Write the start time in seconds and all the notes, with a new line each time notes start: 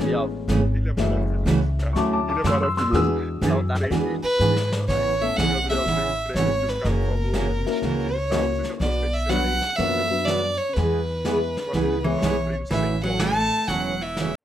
0.00 A1 C#3 E3 G#3 A3 B3 C#4 G#4, brush sweep, snare
0.48 G#1 C#3 E3 A3 C#4 G#4, snare, hi-hat pedal
0.97 F#1 C#3 E3 G#3 A3 C#4 E4 F#4, brush sweep, snare
1.46 C#2 C#3 E3 A3 C#4 F#4, snare, hi-hat pedal
1.79 snare
1.93 D2 D3 F#3 A3 C#4 A5 C#6, brush sweep, snare
1.97 E4 F#4 D6
2.13 A5 D6
2.29 A5 D6
2.44 F#2 D3 F#3 A3 C#4 F#4 C6 E6, snare, hi-hat pedal
2.62 C6 E6
2.77 C6 E6, snare
2.91 E2 E3 G#3 B3 D4 G#4 D#6, brush sweep, snare
2.95 F#4 E6
3.41 F#2 E3 B3 D4 G#4, snare, hi-hat pedal
3.75 snare
3.90 E2 E3 G#3 B3 D4 F#4 G#4, brush sweep, snare
4.23 B4, muted upright bass stroke
4.40 G#2 E3 B3 D4 G#4, hi-hat pedal
4.56 snare
4.72 snare
4.88 A1 C#3 E3 B3 C#4 C#5, brush sweep, kick, snare, crash
5.21 A3 B3 C#4 E4 A4 E5
5.36 B1 C#3 E3 B3 C#4 F#5, snare, hi-hat pedal
5.69 A3 B3 C#4 E4 A4 E5, snare
5.86 A1 C#3 E3 B3 C#4, brush sweep, snare
6.35 G#1 C#3 E3 B3 C#4 C#5, snare, hi-hat pedal
6.68 B4, snare
6.84 F#1 C#3 E3 A#3 C#4 F#4 A#4, brush sweep, snare
7.34 C#3 E3 A#3 C#4 F#4, snare, hi-hat pedal
7.66 A#3 C#4 E4 F#4 A#4, snare
7.82 C#2 C#3 E3 A#3 C#4 F#4, brush sweep, snare
8.16 C#5
8.31 C#3 E3 A#3 C#4 E4 F#4 A#4, snare, hi-hat pedal
8.64 snare
8.80 B1 B2 F#3 B3 D4 F#4 D5, brush sweep, snare
9.13 E5
9.29 B2 F#3 B3 D4 F#4 B4 F#5, snare, hi-hat pedal
9.62 snare
9.76 F#2 B2 F3 F#3 A#3 B3 C#4 F4 A#4 E5, brush sweep, snare
9.80 D4 F#4
10.10 F#3 B3 D4 F#4 B4
10.25 B2 F#3 B3 D4 F#4 D5, snare, hi-hat pedal
10.57 C#5
10.73 E2 E3 G#3 B3 B4, brush sweep, snare
10.77 E4 G#4
11.25 E3 G#3 B3 E4 G#4 B4, snare, hi-hat pedal
11.57 snare
11.73 C#2 E3 G#3 B3 E4 G#4, brush sweep, snare
12.04 E3 G#3 B3 E4 G#4 B4 C#5
12.22 B1 E3 G#3 B3 E4 G#4, snare, hi-hat pedal
12.71 A1 C#3 E3 A3 C#4 F#4 E5, brush sweep, snare
13.03 F#3 F#5
13.19 C#3 E3 A3 C#4 F#4 A5, snare, hi-hat pedal
13.68 E1 C#3 E3 F#3 A3 C#4 F#4 F#5, brush sweep, snare
14.01 E3 E5
14.17 C#3 E3 A3 C#4 F#4, snare, hi-hat pedal